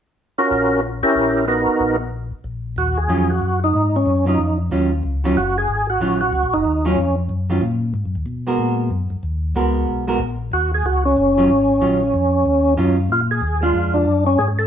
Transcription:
0.38 tonewheel organ C#4 F4 F#4 A#4
0.51 tonewheel organ A#1
1.03 tonewheel organ C#4 E4 G4 A#4
1.15 tonewheel organ A#1
1.48 tonewheel organ B3 D#4 F#4 A#4
1.80 tonewheel organ A#1
2.44 tonewheel organ A#1
2.76 tonewheel organ D#2 F#4
2.97 tonewheel organ G#4
3.08 tonewheel organ F2, hollow-body jazz guitar D#3 F#3 C#4 F4
3.30 tonewheel organ F#4
3.42 tonewheel organ F#2
3.64 tonewheel organ D#4
3.74 tonewheel organ G#2
3.96 tonewheel organ C#4
4.06 tonewheel organ F#2
4.26 hollow-body jazz guitar D#3 F#3 C#4 F4, tonewheel organ D#4
4.39 tonewheel organ F2
4.71 tonewheel organ D#2, hollow-body jazz guitar D#3 F#3 C#4 F4
5.03 tonewheel organ C#2
5.24 hollow-body jazz guitar D#3 F#3 C#4 F4
5.35 tonewheel organ F#1 F#4
5.58 tonewheel organ G#4
5.68 tonewheel organ G#1
5.90 tonewheel organ F#4
6.00 tonewheel organ A#1, hollow-body jazz guitar D#3 F#3 C#4 F4
6.21 tonewheel organ F#4
6.33 tonewheel organ C#2
6.43 tonewheel organ A#1
6.54 tonewheel organ F#1 D#4
6.65 tonewheel organ D#2
6.85 hollow-body jazz guitar D#3 F#3 C#4 F4, tonewheel organ C#4
6.97 tonewheel organ F2
7.29 tonewheel organ F#2
7.50 hollow-body jazz guitar D#3 F#3 C#4 F4
7.62 tonewheel organ A#2
7.94 tonewheel organ G#2
8.05 tonewheel organ F#2
8.15 tonewheel organ D#2
8.26 tonewheel organ B2
8.47 hollow-body jazz guitar G#3 B3 F#4 A#4
8.58 tonewheel organ A#2
8.90 tonewheel organ F#2
9.10 tonewheel organ F#2
9.23 tonewheel organ D#2
9.55 tonewheel organ C#2, hollow-body jazz guitar G#3 B3 F#4 A#4
9.88 tonewheel organ B1
10.07 hollow-body jazz guitar G#3 B3 F#4 A#4
10.19 tonewheel organ A#1
10.52 tonewheel organ D#2 F#4
10.74 tonewheel organ G#4
10.84 tonewheel organ C#2 F#4
11.05 tonewheel organ C#4
11.17 tonewheel organ F#1
11.38 hollow-body jazz guitar D#3 F#3 C#4 F4
11.49 tonewheel organ G#1
11.81 tonewheel organ A#1, hollow-body jazz guitar D#3 F#3 C#4 F4
12.14 tonewheel organ F2
12.46 tonewheel organ D#2
12.77 tonewheel organ F#2, hollow-body jazz guitar D#3 F#3 C#4 F4
13.10 tonewheel organ A#2 F4
13.31 tonewheel organ G#4
13.42 tonewheel organ D#2
13.62 hollow-body jazz guitar G#3 D4 F4, tonewheel organ F4
13.74 tonewheel organ F2
13.94 tonewheel organ D4
14.05 tonewheel organ F#2
14.27 tonewheel organ C#4
14.39 tonewheel organ G#2 G#4
14.59 tonewheel organ A4

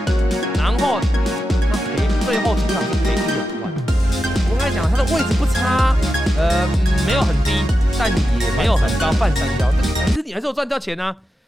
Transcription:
Already playing: riser
0.06 felt piano F#3 A#3 C#4 F#4, supersaw synth A#3 C#4 F#4 C#5 F#5, synth pluck F#6, kick, snare, closed hi-hat
0.19 closed hi-hat
0.31 snare, open hi-hat
0.42 felt piano F#3 A#3 C#4 F#4, supersaw synth A#3 C#4 F#4 C#5 G#5, synth pluck G#6, closed hi-hat
0.55 kick, snare, closed hi-hat
0.67 closed hi-hat
0.78 felt piano F#3 A#3 C#4 F#4, supersaw synth A#3 C#4 F#4 C#5 A#5, synth pluck A#6, snare, open hi-hat
0.90 closed hi-hat
1.02 kick, snare, closed hi-hat
1.13 felt piano F#3 A#3 C#4 F#4, supersaw synth A#3 C#4 F#4 C#5 G#5, synth pluck G#6, closed hi-hat
1.26 snare, open hi-hat
1.38 closed hi-hat
1.49 felt piano F#3 A#3 C#4 F#4, kick, snare, closed hi-hat
1.62 analog synth bass F#2, supersaw synth A#3 C#4 F#4 C#5 G#5, synth pluck G#6, closed hi-hat
1.74 snare, open hi-hat
1.86 closed hi-hat
1.97 felt piano G3 A#3 D#4 G4, supersaw synth A#3 D#4 G4 D#5 G5, synth pluck G6, kick, snare, closed hi-hat
2.10 snare, closed hi-hat
2.21 snare, open hi-hat
2.33 felt piano G3 A#3 D#4 G4, supersaw synth A#3 D#4 G4 D#5 A#5, synth pluck A#6, snare, closed hi-hat
2.45 kick, snare, closed hi-hat
2.57 snare, closed hi-hat
2.69 felt piano G3 A#3 D#4 G4, supersaw synth A#3 D#4 G4 D#5 G5, synth pluck G6, snare, open hi-hat
2.81 snare, closed hi-hat
2.93 kick, snare, closed hi-hat
3.04 felt piano G3 A#3 D#4 G4, supersaw synth A#3 D#4 G4 D#5 A#5, synth pluck A#6, snare, closed hi-hat
3.17 snare, open hi-hat
3.28 supersaw synth A#3 D#4 G4 D#5 G5, synth pluck G6, snare, closed hi-hat
3.52 high tom
3.64 mid tom
3.76 mid tom
3.88 analog synth bass F1, supersaw synth G#3 C4 F4 C5 F5, synth pluck F6, kick, closed hi-hat, crash, tambourine, impact
4.00 closed hi-hat
4.12 open hi-hat, tambourine
4.24 analog synth bass F1, supersaw synth G#3 C4 F4 C5 G5, synth pluck G6, closed hi-hat, tambourine
4.36 kick, snare, closed hi-hat, tambourine
4.48 closed hi-hat
4.59 analog synth bass F1, supersaw synth G#3 C4 F4 C5 G#5, synth pluck G#6, open hi-hat, tambourine
4.72 closed hi-hat, tambourine
4.83 kick, closed hi-hat, tambourine
4.95 analog synth bass F1, supersaw synth G#3 C4 F4 C5 G5, synth pluck G6, closed hi-hat, tambourine
5.07 open hi-hat, tambourine
5.19 analog synth bass F2, supersaw synth G#3 C4 F4 C5 F5, synth pluck F6, closed hi-hat, tambourine
5.31 kick, snare, closed hi-hat, tambourine
5.43 closed hi-hat, tambourine
5.55 analog synth bass F2, supersaw synth G#3 C4 F4 C5 G#5, synth pluck G#6, open hi-hat, tambourine
5.67 closed hi-hat, tambourine
5.79 analog synth bass C#2, supersaw synth G#3 D#4 F4 C#5 F5, synth pluck F6, kick, closed hi-hat, tambourine
5.91 closed hi-hat
6.02 snare, open hi-hat, tambourine
6.14 analog synth bass C#2, supersaw synth G#3 D#4 F4 C#5 G#5, synth pluck G#6, closed hi-hat, tambourine
6.26 kick, snare, closed hi-hat, tambourine
6.38 closed hi-hat
6.50 analog synth bass C#2, supersaw synth G#3 D#4 F4 C#5 A#5, synth pluck A#6, open hi-hat, tambourine
6.62 closed hi-hat, tambourine
6.74 kick, closed hi-hat, tambourine
6.86 analog synth bass C#2, supersaw synth G#3 D#4 F4 C#5 G#5, synth pluck G#6, closed hi-hat, tambourine
6.98 open hi-hat, tambourine
7.09 analog synth bass C#2, supersaw synth G#3 D#4 F4 C#5 F5, synth pluck F6, closed hi-hat, tambourine
7.21 kick, snare, closed hi-hat, tambourine
7.33 closed hi-hat, tambourine
7.45 analog synth bass C#2, supersaw synth G#3 D#4 F4 C#5 A#5, synth pluck A#6, open hi-hat, tambourine
7.57 closed hi-hat, tambourine
7.69 analog synth bass F#1, supersaw synth A#3 C#4 F#4 C#5 F#5, synth pluck F#6, kick, closed hi-hat, tambourine
7.81 closed hi-hat
7.93 open hi-hat, tambourine
8.05 analog synth bass F#1, supersaw synth A#3 C#4 F#4 C#5 G#5, synth pluck G#6, closed hi-hat, tambourine
8.17 kick, snare, closed hi-hat, tambourine
8.29 closed hi-hat
8.40 analog synth bass F#1, supersaw synth A#3 C#4 F#4 C#5 A#5, synth pluck A#6, open hi-hat, tambourine
8.53 tambourine
8.64 kick, closed hi-hat, tambourine
8.76 analog synth bass F#1, supersaw synth A#3 C#4 F#4 C#5 G#5, synth pluck G#6, closed hi-hat, tambourine
8.88 open hi-hat, tambourine
9.00 analog synth bass F#1, supersaw synth A#3 C#4 F#4 C#5 F#5, synth pluck F#6, closed hi-hat, tambourine
9.12 kick, snare, closed hi-hat, tambourine
9.24 closed hi-hat, tambourine
9.36 analog synth bass F#1, supersaw synth A#3 C#4 F#4 C#5 A#5, synth pluck A#6, open hi-hat, tambourine
9.48 closed hi-hat, tambourine
9.60 analog synth bass D#1, supersaw synth A#3 D#4 G4 D#5 G5, synth pluck G6, kick, closed hi-hat, tambourine
9.71 closed hi-hat
9.83 snare, open hi-hat, tambourine
9.95 analog synth bass D#1, supersaw synth A#3 D#4 G4 D#5 A#5, synth pluck A#6, closed hi-hat, tambourine
10.07 kick, snare, closed hi-hat, tambourine

